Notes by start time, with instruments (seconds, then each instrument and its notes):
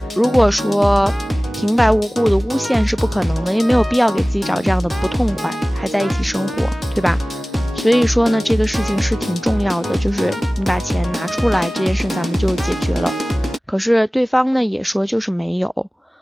Already playing: ambient pad C#4 D#4 G#4 D#5
0.00 ambient pad A#4, closed hi-hat
0.10 snare, closed hi-hat, open hi-hat, tambourine
0.24 fingered electric bass D#2, synth stab D#3 C#4 D#4 F#4 A#4 C#5, closed hi-hat, tambourine
0.34 kick, snare, closed hi-hat, tambourine
0.58 fingered electric bass D#2, synth stab D#3 C#4 D#4 F#4 A#4 C#5, closed hi-hat, open hi-hat, tambourine
0.62 ambient pad F#5
0.72 closed hi-hat, tambourine
0.82 kick, snare, open hi-hat, tambourine
0.96 fingered electric bass C#2, closed hi-hat
1.06 synth stab D#3 C#4 D#4 F#4 A#4 C#5, trumpet G#4, kick, closed hi-hat, open hi-hat, tambourine
1.20 fingered electric bass D#2, closed hi-hat, tambourine
1.30 kick, snare, closed hi-hat, tambourine
1.44 fingered electric bass G#1, synth stab G#2 B3 D#4 F#4 G#4 B4, snare, closed hi-hat
1.54 ambient pad G#4, closed hi-hat, open hi-hat, tambourine
1.68 ambient pad D#5, closed hi-hat, tambourine
1.78 fingered electric bass G#1, synth stab G#2 B3 D#4 F#4 G#4 B4, kick, snare, closed hi-hat, tambourine
1.92 closed hi-hat
2.02 closed hi-hat, open hi-hat, tambourine
2.16 fingered electric bass G#1, synth stab G#2 B3 D#4 F#4 G#4 B4, snare, closed hi-hat, tambourine
2.26 kick, snare, closed hi-hat, tambourine
2.40 closed hi-hat
2.50 fingered electric bass G#1, synth stab G#2 B3 D#4 F#4 G#4 B4, closed hi-hat, open hi-hat, tambourine
2.64 trumpet A#4, closed hi-hat, tambourine
2.74 trumpet A#4, kick, snare, closed hi-hat, tambourine
2.88 fingered electric bass F#1, closed hi-hat
2.98 synth stab G#2 B3 D#4 F#4 G#4 B4, kick, closed hi-hat, open hi-hat, tambourine
3.12 fingered electric bass G#1, closed hi-hat, tambourine
3.22 kick, snare, closed hi-hat, tambourine
3.36 fingered electric bass D#2, synth stab D#3 C#4 D#4 F#4 A#4 C#5, snare, closed hi-hat
3.46 ambient pad D#4, closed hi-hat, open hi-hat, tambourine
3.60 trumpet D#5, closed hi-hat, tambourine
3.70 fingered electric bass D#2, synth stab D#3 C#4 D#4 F#4 A#4 C#5, ambient pad A#4 F#5, kick, snare, closed hi-hat, tambourine
3.84 closed hi-hat
3.94 snare, closed hi-hat, open hi-hat, tambourine
4.08 fingered electric bass D#2, synth stab D#3 C#4 D#4 F#4 A#4 C#5, closed hi-hat, tambourine
4.18 kick, snare, closed hi-hat, tambourine
4.42 fingered electric bass D#2, synth stab D#3 C#4 D#4 F#4 A#4 C#5, closed hi-hat, open hi-hat, tambourine
4.56 closed hi-hat, tambourine
4.66 kick, snare, open hi-hat
4.80 fingered electric bass C#2, closed hi-hat
4.90 synth stab D#3 C#4 D#4 F#4 A#4 C#5, trumpet G#4, kick, closed hi-hat, open hi-hat, tambourine
5.04 fingered electric bass D#2, closed hi-hat, tambourine
5.14 kick, snare, closed hi-hat, tambourine
5.28 fingered electric bass D#2, synth stab D#3 C#4 D#4 F#4 A#4 C#5, snare, closed hi-hat
5.38 trumpet G#4, closed hi-hat, open hi-hat, tambourine
5.51 closed hi-hat, tambourine
5.62 synth stab C#3 C#4 F4 G#4 B4 C#5, ambient pad C#4, kick, snare, closed hi-hat, tambourine
5.76 closed hi-hat
5.86 closed hi-hat, open hi-hat, tambourine
6.00 fingered electric bass C#2, synth stab C#3 C#4 F4 G#4 B4 C#5, trumpet F4, snare, closed hi-hat, tambourine
6.10 ambient pad G#4, kick, snare, closed hi-hat, tambourine
6.24 closed hi-hat
6.34 fingered electric bass C#2, synth stab C#3 C#4 F4 G#4 B4 C#5, closed hi-hat, open hi-hat, tambourine
6.45 trumpet D#4, ambient pad D#5, closed hi-hat, tambourine
6.58 kick, snare, closed hi-hat, tambourine
6.72 fingered electric bass B1, closed hi-hat
6.82 synth stab C#3 C#4 F4 G#4 B4 C#5, kick, closed hi-hat, open hi-hat, tambourine
6.96 fingered electric bass C#2, closed hi-hat, tambourine
7.06 kick, snare, closed hi-hat, tambourine
7.20 fingered electric bass C#2, synth stab C#3 C#4 F4 G#4 B4 C#5, snare, closed hi-hat
7.30 closed hi-hat, open hi-hat, tambourine
7.44 closed hi-hat, tambourine
7.53 fingered electric bass D#2, synth stab D#3 C#4 D#4 F#4 A#4 C#5, ambient pad D#4, kick, snare, closed hi-hat, tambourine
7.68 closed hi-hat
7.78 snare, closed hi-hat, open hi-hat, tambourine
7.89 fingered electric bass D#2, synth stab D#3 C#4 D#4 F#4 A#4 C#5, ambient pad A#4, closed hi-hat, tambourine
8.01 kick, snare, closed hi-hat, tambourine
8.26 fingered electric bass D#2, synth stab D#3 C#4 D#4 F#4 A#4 C#5, snare, closed hi-hat, open hi-hat, tambourine
8.30 ambient pad F#5
8.40 closed hi-hat, tambourine
8.50 kick, snare, open hi-hat, tambourine
8.64 fingered electric bass C#2, closed hi-hat
8.74 synth stab D#3 C#4 D#4 F#4 A#4 C#5, trumpet G#4, kick, snare, closed hi-hat, open hi-hat, tambourine
8.88 fingered electric bass D#2, closed hi-hat, tambourine
8.98 kick, snare, closed hi-hat, tambourine
9.12 fingered electric bass G#1, synth stab G#2 B3 D#4 F#4 G#4 B4, snare, closed hi-hat
9.22 ambient pad G#4, snare, closed hi-hat, open hi-hat, tambourine
9.36 closed hi-hat, tambourine
9.46 synth stab G#2 B3 D#4 F#4 G#4 B4, kick, snare, closed hi-hat, tambourine
9.60 ambient pad B5, closed hi-hat
9.66 ambient pad D#5
9.70 snare, closed hi-hat, open hi-hat, tambourine
9.84 fingered electric bass G#1, synth stab G#2 B3 D#4 F#4 G#4 B4, snare, closed hi-hat, tambourine
9.93 kick, snare, closed hi-hat, tambourine
10.08 closed hi-hat
10.18 fingered electric bass G#1, synth stab G#2 B3 D#4 F#4 G#4 B4, snare, closed hi-hat, open hi-hat, tambourine
10.32 trumpet A#4, closed hi-hat, tambourine
10.42 trumpet A#4, kick, snare, closed hi-hat, tambourine
10.56 fingered electric bass F#1, closed hi-hat
10.66 synth stab G#2 B3 D#4 F#4 G#4 B4, kick, snare, closed hi-hat, open hi-hat, tambourine
10.80 fingered electric bass G#1, closed hi-hat, tambourine
10.90 kick, snare, closed hi-hat, tambourine
11.04 fingered electric bass D#2, synth stab D#3 C#4 D#4 F#4 A#4 C#5, snare, closed hi-hat
11.14 ambient pad D#4, snare, closed hi-hat, open hi-hat, tambourine
11.28 trumpet D#5, closed hi-hat, tambourine
11.38 fingered electric bass D#2, synth stab D#3 C#4 D#4 F#4 A#4 C#5, kick, snare, closed hi-hat, tambourine
11.50 ambient pad A#4, snare, closed hi-hat
11.62 snare, closed hi-hat, open hi-hat, tambourine
11.76 fingered electric bass D#2, synth stab D#3 C#4 D#4 F#4 A#4 C#5, snare, closed hi-hat, tambourine
11.83 ambient pad F#5, kick, snare, closed hi-hat, tambourine
12.00 snare
12.10 fingered electric bass D#2, synth stab D#3 C#4 D#4 F#4 A#4 C#5, snare, closed hi-hat, open hi-hat, tambourine
12.24 snare, closed hi-hat, tambourine
12.34 kick, snare, open hi-hat, tambourine
12.48 fingered electric bass C#2, snare, closed hi-hat
12.58 synth stab D#3 C#4 D#4 F#4 A#4 C#5, trumpet G#4, kick, snare, closed hi-hat, open hi-hat, tambourine
12.72 fingered electric bass D#2, snare, closed hi-hat, tambourine
12.82 kick, snare, closed hi-hat, tambourine
12.96 fingered electric bass D#2, synth stab D#3 C#4 D#4 F#4 A#4 C#5, snare, closed hi-hat
13.06 trumpet G#4, snare, closed hi-hat, open hi-hat, tambourine
13.20 snare, closed hi-hat, tambourine
13.30 synth stab C#3 C#4 F4 G#4 B4 C#5, kick, snare, closed hi-hat, tambourine
13.44 snare, closed hi-hat
13.54 snare, closed hi-hat, open hi-hat, tambourine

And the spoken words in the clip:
如果说平白无故的诬陷是不可能的，也没有必要给自己找这样的不痛快，还在一起生活，对吧？所以说呢，这个事情是挺重要的，就是你把钱拿出来，这件事咱们就解决了。可是对方呢也说就是没有，